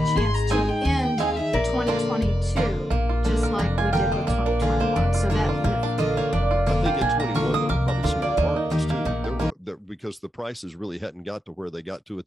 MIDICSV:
0, 0, Header, 1, 7, 480
1, 0, Start_track
1, 0, Tempo, 342075
1, 233, Time_signature, 4, 2, 24, 8
1, 13336, End_track
2, 0, Start_track
2, 0, Title_t, "Fiddle"
2, 0, Program_c, 0, 110
2, 0, Note_on_c, 0, 83, 101
2, 224, Note_on_c, 0, 84, 96
2, 245, Note_off_c, 0, 83, 0
2, 478, Note_on_c, 0, 82, 97
2, 499, Note_off_c, 0, 84, 0
2, 704, Note_on_c, 0, 80, 88
2, 725, Note_off_c, 0, 82, 0
2, 962, Note_on_c, 0, 79, 97
2, 983, Note_off_c, 0, 80, 0
2, 1182, Note_on_c, 0, 80, 99
2, 1204, Note_off_c, 0, 79, 0
2, 1435, Note_off_c, 0, 80, 0
2, 1443, Note_on_c, 0, 79, 89
2, 1658, Note_on_c, 0, 77, 84
2, 1679, Note_off_c, 0, 79, 0
2, 1916, Note_on_c, 0, 76, 98
2, 1937, Note_off_c, 0, 77, 0
2, 2153, Note_on_c, 0, 74, 86
2, 2174, Note_off_c, 0, 76, 0
2, 3595, Note_off_c, 0, 74, 0
2, 13336, End_track
3, 0, Start_track
3, 0, Title_t, "Mandolin"
3, 0, Program_c, 1, 25
3, 705, Note_on_c, 1, 60, 100
3, 712, Note_on_c, 1, 68, 85
3, 714, Note_on_c, 1, 75, 98
3, 722, Note_on_c, 1, 80, 103
3, 847, Note_off_c, 1, 60, 0
3, 851, Note_off_c, 1, 68, 0
3, 852, Note_off_c, 1, 75, 0
3, 856, Note_off_c, 1, 80, 0
3, 1663, Note_on_c, 1, 60, 92
3, 1667, Note_on_c, 1, 68, 95
3, 1670, Note_on_c, 1, 75, 92
3, 1680, Note_on_c, 1, 80, 100
3, 1807, Note_off_c, 1, 60, 0
3, 1809, Note_off_c, 1, 68, 0
3, 1810, Note_off_c, 1, 75, 0
3, 1816, Note_off_c, 1, 80, 0
3, 2622, Note_on_c, 1, 58, 81
3, 2631, Note_on_c, 1, 65, 94
3, 2637, Note_on_c, 1, 74, 91
3, 2640, Note_on_c, 1, 82, 98
3, 2767, Note_off_c, 1, 58, 0
3, 2771, Note_off_c, 1, 65, 0
3, 2774, Note_off_c, 1, 74, 0
3, 2776, Note_off_c, 1, 82, 0
3, 3590, Note_on_c, 1, 58, 87
3, 3595, Note_on_c, 1, 65, 91
3, 3602, Note_on_c, 1, 74, 91
3, 3605, Note_on_c, 1, 82, 101
3, 3731, Note_off_c, 1, 58, 0
3, 3734, Note_off_c, 1, 65, 0
3, 3737, Note_off_c, 1, 74, 0
3, 3739, Note_off_c, 1, 82, 0
3, 5033, Note_on_c, 1, 82, 88
3, 5289, Note_off_c, 1, 82, 0
3, 5302, Note_on_c, 1, 80, 88
3, 5504, Note_off_c, 1, 80, 0
3, 5510, Note_on_c, 1, 79, 90
3, 5767, Note_off_c, 1, 79, 0
3, 5780, Note_on_c, 1, 75, 80
3, 5988, Note_off_c, 1, 75, 0
3, 5993, Note_on_c, 1, 74, 78
3, 6249, Note_off_c, 1, 74, 0
3, 6260, Note_on_c, 1, 70, 89
3, 6471, Note_off_c, 1, 70, 0
3, 6475, Note_on_c, 1, 68, 76
3, 6730, Note_off_c, 1, 68, 0
3, 6736, Note_on_c, 1, 72, 82
3, 6949, Note_off_c, 1, 72, 0
3, 6957, Note_on_c, 1, 74, 83
3, 7861, Note_off_c, 1, 74, 0
3, 8178, Note_on_c, 1, 77, 95
3, 8390, Note_off_c, 1, 77, 0
3, 8401, Note_on_c, 1, 75, 80
3, 8653, Note_off_c, 1, 75, 0
3, 8659, Note_on_c, 1, 73, 92
3, 8870, Note_off_c, 1, 73, 0
3, 8879, Note_on_c, 1, 74, 85
3, 9568, Note_off_c, 1, 74, 0
3, 9621, Note_on_c, 1, 79, 96
3, 9831, Note_off_c, 1, 79, 0
3, 9845, Note_on_c, 1, 80, 87
3, 10092, Note_off_c, 1, 80, 0
3, 10097, Note_on_c, 1, 82, 100
3, 10309, Note_off_c, 1, 82, 0
3, 10316, Note_on_c, 1, 85, 97
3, 10570, Note_off_c, 1, 85, 0
3, 10580, Note_on_c, 1, 87, 115
3, 10790, Note_off_c, 1, 87, 0
3, 10796, Note_on_c, 1, 86, 89
3, 11049, Note_off_c, 1, 86, 0
3, 11057, Note_on_c, 1, 82, 96
3, 11269, Note_off_c, 1, 82, 0
3, 11274, Note_on_c, 1, 77, 84
3, 11528, Note_off_c, 1, 77, 0
3, 11535, Note_on_c, 1, 74, 91
3, 11748, Note_off_c, 1, 74, 0
3, 11753, Note_on_c, 1, 75, 83
3, 12657, Note_off_c, 1, 75, 0
3, 13336, End_track
4, 0, Start_track
4, 0, Title_t, "Resonator guitar played with a steel bar"
4, 0, Program_c, 2, 25
4, 0, Note_on_c, 2, 70, 97
4, 241, Note_on_c, 2, 68, 96
4, 351, Note_off_c, 2, 70, 0
4, 2157, Note_on_c, 2, 70, 89
4, 2216, Note_off_c, 2, 68, 0
4, 3803, Note_off_c, 2, 70, 0
4, 13336, End_track
5, 0, Start_track
5, 0, Title_t, "Five-string banjo"
5, 0, Program_c, 3, 105
5, 716, Note_on_c, 3, 60, 68
5, 721, Note_on_c, 3, 63, 61
5, 731, Note_on_c, 3, 68, 63
5, 830, Note_off_c, 3, 60, 0
5, 834, Note_off_c, 3, 63, 0
5, 836, Note_off_c, 3, 68, 0
5, 1685, Note_on_c, 3, 60, 64
5, 1689, Note_on_c, 3, 63, 65
5, 1697, Note_on_c, 3, 68, 64
5, 1795, Note_off_c, 3, 60, 0
5, 1796, Note_off_c, 3, 63, 0
5, 1801, Note_off_c, 3, 68, 0
5, 2640, Note_on_c, 3, 58, 66
5, 2645, Note_on_c, 3, 62, 66
5, 2650, Note_on_c, 3, 65, 60
5, 2753, Note_off_c, 3, 58, 0
5, 2755, Note_off_c, 3, 62, 0
5, 2758, Note_off_c, 3, 65, 0
5, 3602, Note_on_c, 3, 58, 64
5, 3609, Note_on_c, 3, 62, 68
5, 3616, Note_on_c, 3, 65, 64
5, 3714, Note_off_c, 3, 58, 0
5, 3718, Note_off_c, 3, 62, 0
5, 3720, Note_off_c, 3, 65, 0
5, 4076, Note_on_c, 3, 58, 74
5, 4342, Note_on_c, 3, 65, 54
5, 4557, Note_on_c, 3, 62, 55
5, 4815, Note_on_c, 3, 70, 58
5, 5027, Note_off_c, 3, 62, 0
5, 5033, Note_on_c, 3, 62, 65
5, 5295, Note_off_c, 3, 65, 0
5, 5301, Note_on_c, 3, 65, 56
5, 5506, Note_off_c, 3, 70, 0
5, 5511, Note_on_c, 3, 70, 60
5, 5770, Note_off_c, 3, 58, 0
5, 5775, Note_on_c, 3, 58, 58
5, 5985, Note_off_c, 3, 58, 0
5, 5991, Note_on_c, 3, 58, 76
5, 6250, Note_off_c, 3, 62, 0
5, 6256, Note_on_c, 3, 62, 55
5, 6474, Note_off_c, 3, 65, 0
5, 6479, Note_on_c, 3, 65, 56
5, 6740, Note_off_c, 3, 58, 0
5, 6745, Note_on_c, 3, 58, 71
5, 6954, Note_off_c, 3, 62, 0
5, 6960, Note_on_c, 3, 62, 65
5, 7211, Note_off_c, 3, 65, 0
5, 7217, Note_on_c, 3, 65, 58
5, 7427, Note_off_c, 3, 58, 0
5, 7433, Note_on_c, 3, 58, 75
5, 7476, Note_off_c, 3, 70, 0
5, 7696, Note_off_c, 3, 65, 0
5, 7701, Note_on_c, 3, 65, 64
5, 7913, Note_off_c, 3, 58, 0
5, 7918, Note_on_c, 3, 58, 77
5, 8175, Note_off_c, 3, 62, 0
5, 8181, Note_on_c, 3, 62, 59
5, 8391, Note_off_c, 3, 65, 0
5, 8397, Note_on_c, 3, 65, 58
5, 8655, Note_off_c, 3, 58, 0
5, 8661, Note_on_c, 3, 58, 75
5, 8871, Note_off_c, 3, 62, 0
5, 8877, Note_on_c, 3, 62, 66
5, 9086, Note_off_c, 3, 65, 0
5, 9132, Note_on_c, 3, 65, 56
5, 9352, Note_off_c, 3, 58, 0
5, 9357, Note_on_c, 3, 58, 72
5, 9566, Note_off_c, 3, 62, 0
5, 9607, Note_off_c, 3, 65, 0
5, 9624, Note_on_c, 3, 65, 60
5, 9844, Note_on_c, 3, 62, 66
5, 10098, Note_off_c, 3, 58, 0
5, 10104, Note_on_c, 3, 58, 57
5, 10275, Note_off_c, 3, 65, 0
5, 10320, Note_on_c, 3, 70, 59
5, 10529, Note_off_c, 3, 62, 0
5, 10573, Note_off_c, 3, 58, 0
5, 10578, Note_on_c, 3, 58, 68
5, 10793, Note_off_c, 3, 70, 0
5, 10799, Note_on_c, 3, 70, 62
5, 11062, Note_on_c, 3, 62, 57
5, 11279, Note_on_c, 3, 65, 56
5, 11537, Note_off_c, 3, 58, 0
5, 11543, Note_on_c, 3, 58, 58
5, 11713, Note_off_c, 3, 62, 0
5, 11752, Note_off_c, 3, 58, 0
5, 11757, Note_off_c, 3, 65, 0
5, 11757, Note_on_c, 3, 58, 78
5, 12015, Note_on_c, 3, 63, 57
5, 12230, Note_on_c, 3, 67, 57
5, 12485, Note_off_c, 3, 58, 0
5, 12490, Note_on_c, 3, 58, 72
5, 12710, Note_off_c, 3, 63, 0
5, 12715, Note_on_c, 3, 63, 64
5, 12764, Note_off_c, 3, 70, 0
5, 12921, Note_off_c, 3, 67, 0
5, 12967, Note_on_c, 3, 67, 60
5, 13147, Note_off_c, 3, 58, 0
5, 13185, Note_on_c, 3, 58, 74
5, 13336, Note_off_c, 3, 58, 0
5, 13336, Note_off_c, 3, 63, 0
5, 13336, Note_off_c, 3, 67, 0
5, 13336, End_track
6, 0, Start_track
6, 0, Title_t, "Steel-string acoustic guitar"
6, 0, Program_c, 4, 25
6, 0, Note_on_c, 4, 46, 89
6, 0, Note_on_c, 4, 51, 83
6, 0, Note_on_c, 4, 58, 78
6, 0, Note_on_c, 4, 63, 97
6, 0, Note_on_c, 4, 67, 95
6, 191, Note_off_c, 4, 46, 0
6, 212, Note_off_c, 4, 51, 0
6, 217, Note_off_c, 4, 58, 0
6, 224, Note_off_c, 4, 63, 0
6, 226, Note_off_c, 4, 67, 0
6, 245, Note_on_c, 4, 44, 86
6, 711, Note_on_c, 4, 56, 87
6, 724, Note_on_c, 4, 60, 80
6, 736, Note_on_c, 4, 63, 93
6, 743, Note_on_c, 4, 68, 88
6, 949, Note_off_c, 4, 68, 0
6, 964, Note_off_c, 4, 56, 0
6, 966, Note_on_c, 4, 68, 60
6, 970, Note_off_c, 4, 60, 0
6, 976, Note_off_c, 4, 63, 0
6, 996, Note_on_c, 4, 63, 48
6, 1156, Note_off_c, 4, 44, 0
6, 1180, Note_off_c, 4, 68, 0
6, 1193, Note_on_c, 4, 51, 93
6, 1195, Note_off_c, 4, 63, 0
6, 1656, Note_on_c, 4, 56, 80
6, 1668, Note_on_c, 4, 60, 75
6, 1675, Note_on_c, 4, 63, 83
6, 1689, Note_on_c, 4, 68, 96
6, 1903, Note_off_c, 4, 68, 0
6, 1917, Note_off_c, 4, 56, 0
6, 1920, Note_on_c, 4, 68, 62
6, 1923, Note_off_c, 4, 60, 0
6, 1926, Note_off_c, 4, 63, 0
6, 1951, Note_on_c, 4, 63, 51
6, 2111, Note_off_c, 4, 51, 0
6, 2138, Note_off_c, 4, 68, 0
6, 2152, Note_on_c, 4, 46, 87
6, 2153, Note_off_c, 4, 63, 0
6, 2620, Note_on_c, 4, 50, 81
6, 2630, Note_on_c, 4, 58, 94
6, 2642, Note_on_c, 4, 62, 94
6, 2647, Note_on_c, 4, 65, 93
6, 3070, Note_off_c, 4, 46, 0
6, 3086, Note_off_c, 4, 50, 0
6, 3091, Note_off_c, 4, 58, 0
6, 3097, Note_off_c, 4, 62, 0
6, 3100, Note_off_c, 4, 65, 0
6, 3115, Note_on_c, 4, 41, 83
6, 3591, Note_on_c, 4, 50, 77
6, 3606, Note_on_c, 4, 58, 87
6, 3615, Note_on_c, 4, 62, 84
6, 3624, Note_on_c, 4, 65, 90
6, 4032, Note_off_c, 4, 41, 0
6, 4052, Note_off_c, 4, 50, 0
6, 4059, Note_off_c, 4, 58, 0
6, 4064, Note_off_c, 4, 62, 0
6, 4068, Note_off_c, 4, 65, 0
6, 4088, Note_on_c, 4, 46, 91
6, 4557, Note_on_c, 4, 50, 86
6, 4567, Note_on_c, 4, 58, 93
6, 4574, Note_on_c, 4, 62, 89
6, 4582, Note_on_c, 4, 65, 93
6, 4999, Note_off_c, 4, 46, 0
6, 5015, Note_off_c, 4, 50, 0
6, 5020, Note_off_c, 4, 58, 0
6, 5024, Note_off_c, 4, 62, 0
6, 5028, Note_off_c, 4, 65, 0
6, 5043, Note_on_c, 4, 41, 89
6, 5513, Note_on_c, 4, 50, 80
6, 5527, Note_on_c, 4, 58, 82
6, 5535, Note_on_c, 4, 62, 82
6, 5544, Note_on_c, 4, 65, 97
6, 5956, Note_off_c, 4, 41, 0
6, 5973, Note_off_c, 4, 50, 0
6, 5980, Note_off_c, 4, 58, 0
6, 5984, Note_off_c, 4, 62, 0
6, 5989, Note_off_c, 4, 65, 0
6, 6003, Note_on_c, 4, 46, 87
6, 6466, Note_on_c, 4, 50, 84
6, 6478, Note_on_c, 4, 58, 84
6, 6491, Note_on_c, 4, 62, 100
6, 6498, Note_on_c, 4, 65, 96
6, 6916, Note_off_c, 4, 46, 0
6, 6930, Note_off_c, 4, 50, 0
6, 6936, Note_off_c, 4, 58, 0
6, 6942, Note_off_c, 4, 62, 0
6, 6946, Note_off_c, 4, 65, 0
6, 6963, Note_on_c, 4, 41, 90
6, 7436, Note_on_c, 4, 50, 82
6, 7450, Note_on_c, 4, 58, 88
6, 7454, Note_on_c, 4, 62, 91
6, 7464, Note_on_c, 4, 65, 87
6, 7876, Note_off_c, 4, 41, 0
6, 7895, Note_off_c, 4, 50, 0
6, 7902, Note_off_c, 4, 58, 0
6, 7904, Note_off_c, 4, 62, 0
6, 7909, Note_off_c, 4, 65, 0
6, 7919, Note_on_c, 4, 46, 89
6, 8389, Note_on_c, 4, 50, 90
6, 8405, Note_on_c, 4, 58, 92
6, 8412, Note_on_c, 4, 62, 90
6, 8421, Note_on_c, 4, 65, 105
6, 8834, Note_off_c, 4, 46, 0
6, 8851, Note_off_c, 4, 50, 0
6, 8859, Note_off_c, 4, 58, 0
6, 8863, Note_off_c, 4, 62, 0
6, 8867, Note_off_c, 4, 65, 0
6, 8877, Note_on_c, 4, 41, 98
6, 9351, Note_on_c, 4, 50, 86
6, 9360, Note_on_c, 4, 58, 88
6, 9372, Note_on_c, 4, 62, 87
6, 9384, Note_on_c, 4, 65, 88
6, 9596, Note_off_c, 4, 65, 0
6, 9605, Note_off_c, 4, 50, 0
6, 9610, Note_off_c, 4, 58, 0
6, 9613, Note_on_c, 4, 65, 60
6, 9616, Note_off_c, 4, 62, 0
6, 9645, Note_on_c, 4, 62, 48
6, 9793, Note_off_c, 4, 41, 0
6, 9825, Note_off_c, 4, 65, 0
6, 9839, Note_on_c, 4, 46, 89
6, 9841, Note_off_c, 4, 62, 0
6, 10307, Note_on_c, 4, 50, 84
6, 10319, Note_on_c, 4, 58, 88
6, 10326, Note_on_c, 4, 62, 87
6, 10336, Note_on_c, 4, 65, 95
6, 10753, Note_off_c, 4, 46, 0
6, 10769, Note_off_c, 4, 50, 0
6, 10775, Note_off_c, 4, 58, 0
6, 10779, Note_off_c, 4, 62, 0
6, 10784, Note_off_c, 4, 65, 0
6, 10789, Note_on_c, 4, 41, 88
6, 11266, Note_on_c, 4, 50, 73
6, 11279, Note_on_c, 4, 58, 80
6, 11284, Note_on_c, 4, 62, 80
6, 11296, Note_on_c, 4, 65, 92
6, 11516, Note_off_c, 4, 65, 0
6, 11522, Note_off_c, 4, 50, 0
6, 11528, Note_off_c, 4, 58, 0
6, 11531, Note_off_c, 4, 62, 0
6, 11533, Note_on_c, 4, 65, 58
6, 11564, Note_on_c, 4, 62, 52
6, 11708, Note_off_c, 4, 41, 0
6, 11744, Note_off_c, 4, 65, 0
6, 11747, Note_on_c, 4, 51, 91
6, 11760, Note_off_c, 4, 62, 0
6, 12194, Note_off_c, 4, 51, 0
6, 12211, Note_on_c, 4, 51, 81
6, 12224, Note_on_c, 4, 58, 95
6, 12235, Note_on_c, 4, 63, 98
6, 12245, Note_on_c, 4, 67, 90
6, 12680, Note_off_c, 4, 51, 0
6, 12687, Note_off_c, 4, 58, 0
6, 12692, Note_off_c, 4, 63, 0
6, 12697, Note_off_c, 4, 67, 0
6, 12704, Note_on_c, 4, 46, 91
6, 13182, Note_on_c, 4, 51, 84
6, 13193, Note_on_c, 4, 58, 78
6, 13206, Note_on_c, 4, 63, 88
6, 13214, Note_on_c, 4, 67, 82
6, 13336, Note_off_c, 4, 46, 0
6, 13336, Note_off_c, 4, 51, 0
6, 13336, Note_off_c, 4, 58, 0
6, 13336, Note_off_c, 4, 63, 0
6, 13336, Note_off_c, 4, 67, 0
6, 13336, End_track
7, 0, Start_track
7, 0, Title_t, "Upright bass"
7, 0, Program_c, 5, 32
7, 227, Note_on_c, 5, 32, 93
7, 970, Note_off_c, 5, 32, 0
7, 1193, Note_on_c, 5, 39, 88
7, 1934, Note_off_c, 5, 39, 0
7, 2155, Note_on_c, 5, 34, 94
7, 2896, Note_off_c, 5, 34, 0
7, 3111, Note_on_c, 5, 29, 83
7, 3854, Note_off_c, 5, 29, 0
7, 4077, Note_on_c, 5, 34, 94
7, 4817, Note_off_c, 5, 34, 0
7, 5041, Note_on_c, 5, 29, 84
7, 5780, Note_off_c, 5, 29, 0
7, 6000, Note_on_c, 5, 34, 93
7, 6739, Note_off_c, 5, 34, 0
7, 6960, Note_on_c, 5, 29, 84
7, 7699, Note_off_c, 5, 29, 0
7, 7915, Note_on_c, 5, 34, 94
7, 8656, Note_off_c, 5, 34, 0
7, 8879, Note_on_c, 5, 29, 86
7, 9618, Note_off_c, 5, 29, 0
7, 9832, Note_on_c, 5, 34, 94
7, 10573, Note_off_c, 5, 34, 0
7, 10797, Note_on_c, 5, 36, 85
7, 11204, Note_off_c, 5, 36, 0
7, 11277, Note_on_c, 5, 38, 82
7, 11684, Note_off_c, 5, 38, 0
7, 11752, Note_on_c, 5, 39, 92
7, 12492, Note_off_c, 5, 39, 0
7, 12707, Note_on_c, 5, 34, 90
7, 13336, Note_off_c, 5, 34, 0
7, 13336, End_track
0, 0, End_of_file